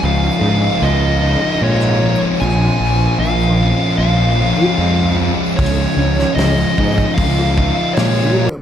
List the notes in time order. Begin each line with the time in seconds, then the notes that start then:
Already playing: C#3 G#3 C#4 F4
0.02 C#2 F3 F5
0.41 G#2 D#4
0.82 C#2 F4 D#5
1.22 D#4
1.61 A#2 G#3 C#5
2.02 F3
2.40 A#1 A#2 G#5
2.80 A#1
3.19 A#1 F3 F5
3.60 C#4
3.98 A#1 F4 F5
4.41 C#4
4.78 F2 G#3
5.20 F3
5.57 C#2 C#3 C#5, kick, open hi-hat
5.97 C#2
6.19 snare
6.35 C#2 F3 D#5, open hi-hat
6.39 snare
6.78 G#2 D#4, kick
6.98 kick
7.14 C#2 F4 F5, kick
7.18 open hi-hat
7.58 D#4, kick
7.93 A#2 G#3 C#5, open hi-hat
7.98 snare
8.37 F3